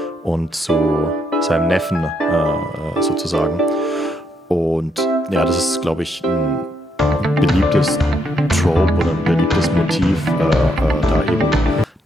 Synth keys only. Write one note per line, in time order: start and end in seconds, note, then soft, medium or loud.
0.69 1.19 D4 medium
0.69 1.19 E4 medium
0.69 1.19 G#4 medium
0.69 1.20 B4 medium
0.69 1.20 D5 loud
1.32 1.74 D4 medium
1.32 1.74 E4 medium
1.32 1.74 G#4 medium
1.32 1.74 B4 medium
1.32 1.74 E5 loud
1.70 1.82 D5 medium
1.82 1.94 E5 medium
1.95 2.19 G#5 medium
2.20 2.56 D4 medium
2.20 2.56 E4 medium
2.20 2.56 G#4 medium
2.20 2.56 B4 medium
2.20 2.57 D5 medium
2.20 2.44 A5 medium
2.46 2.92 B5 medium
2.96 3.14 D4 medium
2.96 3.14 E4 medium
2.96 3.14 G4 medium
2.96 3.14 A4 medium
2.96 3.14 D5 loud
3.34 3.46 D4 medium
3.34 3.46 E4 medium
3.34 3.46 G4 medium
3.34 3.46 A4 medium
3.34 3.46 D5 loud
3.59 4.07 D4 medium
3.59 4.07 E4 medium
3.59 4.07 G4 medium
3.59 4.07 A4 medium
3.59 4.07 D5 medium
4.98 5.16 C4 medium
4.98 5.16 E4 medium
4.98 5.16 G4 medium
4.98 5.16 C5 medium
4.98 5.16 E5 loud
5.35 5.78 C4 medium
5.35 5.78 E4 medium
5.35 5.78 G4 medium
5.35 5.78 C5 medium
5.35 5.78 E5 loud
6.23 6.60 C4 medium
6.23 6.60 E4 medium
6.23 6.60 G4 medium
6.23 6.60 C5 medium
6.23 6.60 E5 loud
6.99 7.17 D4 medium
6.99 7.17 F4 medium
6.99 7.17 A4 medium
6.99 7.17 C5 medium
6.99 7.17 D5 loud
7.37 7.49 D4 medium
7.37 7.49 F4 medium
7.37 7.49 A4 medium
7.37 7.49 C5 medium
7.37 7.49 D5 loud
7.62 8.10 D4 medium
7.62 8.10 F4 medium
7.62 8.10 A4 medium
7.62 8.10 C5 medium
7.62 8.11 D5 loud
8.76 9.26 D4 medium
8.76 9.26 E4 medium
8.76 9.26 G#4 medium
8.76 9.26 B4 medium
8.76 9.26 D5 loud
9.39 9.81 D4 medium
9.39 9.81 E4 medium
9.39 9.81 G#4 medium
9.39 9.81 B4 medium
9.39 9.81 D5 loud
10.27 10.63 D4 medium
10.27 10.63 E4 medium
10.27 10.63 G#4 medium
10.27 10.63 B4 medium
10.27 10.63 D5 loud
11.03 11.21 D4 medium
11.03 11.21 E4 medium
11.03 11.21 G4 medium
11.03 11.21 A4 medium
11.03 11.21 D5 loud
11.40 11.52 D4 medium
11.40 11.53 E4 medium
11.40 11.53 G4 medium
11.40 11.53 A4 medium
11.40 11.53 D5 loud
11.65 11.84 D4 medium
11.65 11.84 E4 medium
11.65 11.84 G4 medium
11.65 11.84 A4 medium
11.65 11.84 D5 loud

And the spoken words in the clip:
und zu seinem Neffen äh, sozusagen. Und ja, das ist, glaube ich, ein, ein, beliebtes Trope oder ein beliebtes Motiv, äh, äh da eben